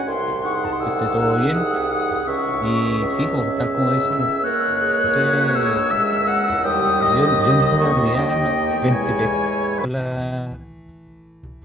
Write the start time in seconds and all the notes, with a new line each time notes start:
0.07 C2 C6
0.43 D#4 G#4 F#5 C#6
0.55 C6
0.64 A5
0.73 C6
0.80 C2 E6
1.18 D#4 G#4 F#5
1.54 C2 D#6
1.90 D#4 G#4 F#5
2.26 C#2 C#4 G#4 E5 C#6
2.63 C#4 G#4 E5
3.01 C#2
3.37 C#4 G#4 E5
3.74 C#2 E6
4.09 C#4 G#4 E5
4.43 C#2 A#3 A#4 C#5 F#6
4.82 G#4
5.19 F#4
5.55 G#4 E6
5.91 G#3 A#4 E5
6.27 F#5
6.64 D#2 G3 G4 G5 D#6
7.02 D#5
7.40 G3
7.77 A#3 C#6
8.14 G4 D#5 G5
8.89 E2 G#3 E4 C#5 G#5
9.78 D#2 F#3 B4 C#6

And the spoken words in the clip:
Que, esté todo bien. Y sí, pues, tal como dicen yo, yo en realidad no 20 con la,